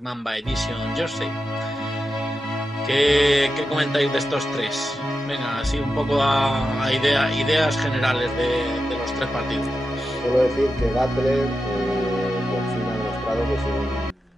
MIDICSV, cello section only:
0, 0, Header, 1, 2, 480
1, 0, Start_track
1, 0, Tempo, 645856
1, 349, Time_signature, 4, 2, 24, 8
1, 6107, Tempo, 640342
1, 10520, End_track
2, 0, Start_track
2, 0, Title_t, "Cello section"
2, 0, Program_c, 0, 48
2, 345, Note_on_c, 0, 45, 33
2, 773, Note_off_c, 0, 45, 0
2, 831, Note_on_c, 0, 45, 38
2, 1255, Note_off_c, 0, 45, 0
2, 1313, Note_on_c, 0, 45, 43
2, 1735, Note_off_c, 0, 45, 0
2, 1796, Note_on_c, 0, 45, 38
2, 2212, Note_off_c, 0, 45, 0
2, 2268, Note_on_c, 0, 49, 45
2, 2685, Note_off_c, 0, 49, 0
2, 2746, Note_on_c, 0, 49, 46
2, 3163, Note_off_c, 0, 49, 0
2, 3221, Note_on_c, 0, 49, 41
2, 3643, Note_off_c, 0, 49, 0
2, 3702, Note_on_c, 0, 49, 39
2, 4130, Note_off_c, 0, 49, 0
2, 4189, Note_on_c, 0, 45, 37
2, 6081, Note_off_c, 0, 45, 0
2, 6109, Note_on_c, 0, 49, 34
2, 8033, Note_off_c, 0, 49, 0
2, 8038, Note_on_c, 0, 47, 33
2, 9923, Note_off_c, 0, 47, 0
2, 9954, Note_on_c, 0, 49, 38
2, 10520, Note_off_c, 0, 49, 0
2, 10520, End_track
0, 0, End_of_file